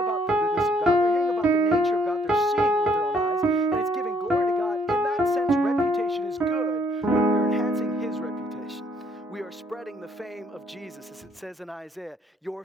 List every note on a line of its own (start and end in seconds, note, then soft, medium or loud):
0.00 0.24 F#4 medium
0.29 0.55 G#4 medium
0.57 0.83 G#4 medium
0.86 1.37 F4 medium
1.44 1.69 D#4 medium
1.71 2.23 F4 medium
2.29 2.55 G#4 medium
2.58 2.83 G#4 medium
2.86 3.12 G#4 medium
3.15 3.40 F#4 medium
3.43 3.69 D#4 medium
3.72 4.24 F#4 medium
4.30 4.82 F4 medium
4.89 5.15 G#4 medium
5.19 5.45 F4 medium
5.49 5.76 C#4 medium
5.78 6.34 F4 medium
6.40 6.97 D#4 medium
7.03 11.17 G#3 soft
7.07 11.22 B3 soft
7.07 11.25 D#4 soft
7.15 11.30 G#4 soft